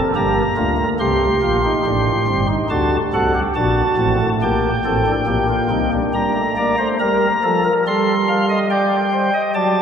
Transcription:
pipe organ
Already playing: C4 A4
0.15 G1 G2 A#3 G4 A#5
0.57 D2 D3 A3 F4
0.78 A#3
0.99 C2 C3 A3 G4 C6
1.42 A#1 A#2 F4
1.64 D#4
1.86 A1 A2 D4
2.27 G1 G2 C4
2.48 D#4
2.70 D2 D3 D4 F#4 A5
3.14 C2 C3 F#4 A4 F#5
3.34 G4
3.55 A#1 A#2 D4 F#4 A5
3.97 A1 A2 C4
4.20 A3
4.42 A#1 A#2 A#3 G4 G5
4.84 A1 A2 C4 A4
5.06 D4
5.27 A#1 A#2 A#3 G4
5.50 F4
5.70 C2 C3 D#4
5.93 D4
6.14 G3 D4 A#5
6.34 A3
6.57 A#3 D5
6.78 A3 C5
7.00 G3 A#4 A#5
7.43 F3 A4
7.64 A#4
7.87 G3 A4 C6
8.28 F5
8.49 D#5
8.70 D5 G5
9.12 C5
9.34 D#5
9.55 F#3 D5 A5

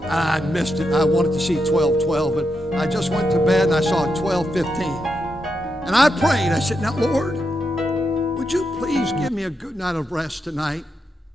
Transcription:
harp
Already playing: C#4 D#4 C#5
0.02 F#2 D#5 F#5
0.19 C#3
0.41 F#3
0.60 A#3
0.79 D#4 A#4 C#5
0.99 F#4
1.15 D#4
1.36 A#3
1.54 D#4 A#4 D#5
1.73 A#3
1.94 D#4
2.13 A#3
2.33 D#4
2.54 A#3
2.71 F#3 C#5 F5
2.91 C#3
3.11 D#2 D#5 F#5
3.28 A#2
3.47 F3
3.66 C#4
3.85 D#4 F5 G#5
4.07 F4
4.26 C#5
4.44 F4
4.63 C#5 F#5 A#5
4.83 F4
5.04 C#5 F5 G#5
5.24 F4
5.44 C#5 D#5 F#5
5.64 D#4
5.82 C#4
6.01 F3
6.20 G2 E5 G5
6.42 D3
6.60 G3
6.79 B3
6.97 E4 B4 D5
7.18 G4
7.39 E4
7.60 B3
7.77 E4 B4 E5
7.96 B3
8.16 E4
8.36 B3
8.56 E4
8.76 B3
8.95 G3 D5 F#5
9.15 D3

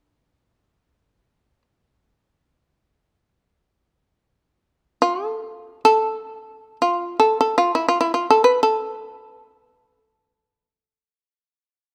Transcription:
shamisen
Already playing: D4
5.02 F4
5.28 A4
5.85 A4
6.82 F4
7.20 A4
7.41 A4
7.58 F4
7.75 E4
7.88 F4
8.01 E4
8.14 F4
8.30 A4
8.44 B4
8.63 A4

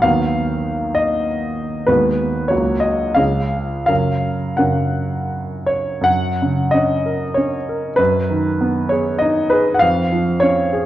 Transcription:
grand piano
0.02 D#2 F#3 B3 F#4 F5
0.95 D#5
1.86 D#2 G#3 B3 F#4 B4
2.48 C#2 F#3 A#3 F#4 C#5
2.80 D#5
3.15 C#2 C#3 C#4 G#4 F5
3.86 F#2 C#3 C#4 A#4 F5
4.57 F#2 C#3 C#4 A#4 F#5
5.67 C#5
6.01 F#2 F#5
6.42 C#3
6.71 C#4 D#5
7.06 A#4
7.34 C#4 C#5
7.69 A#4
7.96 F#2 B4
8.30 D#3
8.61 B3
8.89 G#4 C#5
9.19 D#4 D#5
9.50 G#4 B4
9.75 F#5
9.79 F2 F5
10.13 F3
10.40 C#4 C#5
10.73 G#4

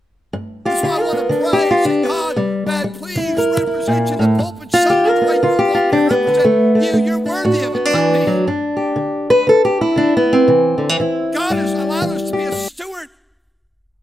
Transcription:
steel-string acoustic guitar
0.33 G2
0.65 F4 G4
0.83 D3 G4
1.01 A#4
1.13 B3
1.29 D3 D4
1.53 G4
1.71 F4
1.85 D3 D4
2.03 B3
2.36 C3 G3
2.66 G3
2.84 G3
3.17 E4
3.37 G2 A#4
3.67 E4
3.87 A#2
4.19 A2
4.39 G2
4.74 F4
4.90 D3 G4
5.09 A#4
5.21 B3
5.43 D3 F4
5.59 G4
5.75 F4
5.92 D3 D4
6.11 B3
6.27 D3
6.44 D3 A3
6.75 A3
6.94 A3
7.26 D4
7.45 A2 F#4
7.75 B3
7.85 D4
7.94 E3
8.27 F#3
8.47 G2 D4
8.77 G4
8.96 D3
9.30 B4
9.47 D3 A4
9.65 G4
9.81 E4
9.96 D3 D4
10.17 B3
10.33 C4
10.48 C3 E3
10.78 D3
10.89 E3
11.00 E3 E4
11.50 G2 G3
12.02 E3
12.33 G4
12.52 G2

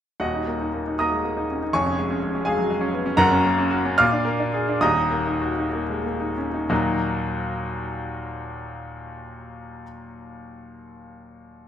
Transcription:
grand piano
0.20 D#1 D#2 F#4 D#5 F#5
0.34 D#4
0.47 A#3
0.61 D#4
0.74 A#3
0.88 D#4
0.99 A#3 D#5 A#5 D#6
1.12 G#3
1.25 A#3
1.37 D#4
1.51 C#4
1.63 D#4
1.73 F1 F2 C#5 G#5 C#6
1.86 C#4
1.98 G#3
2.10 C#4
2.23 G#3
2.35 C#4
2.45 G#3 G#4 F5 G#5
2.57 F#3
2.70 G#3
2.81 C#4
2.94 B3
3.06 C#4
3.17 F#1 F#2 A#4 F#5 A#5
3.31 C#4
3.45 A#3
3.58 C#4
3.71 F#4
3.85 C#4
3.98 A#2 F5 D6 F6
4.12 D4
4.25 A#3
4.40 D4
4.54 G#4
4.69 D4
4.81 D#1 D#2 D#5 A#5 D#6
4.96 D#4
5.11 A#3
5.27 D#4
5.41 F#4
5.58 D#4
5.73 A#3
5.90 G#3
6.04 A#3
6.20 D#4
6.37 C#4
6.54 D#4
6.69 D#2 A#2 F#3 A#3 D#4 F#4

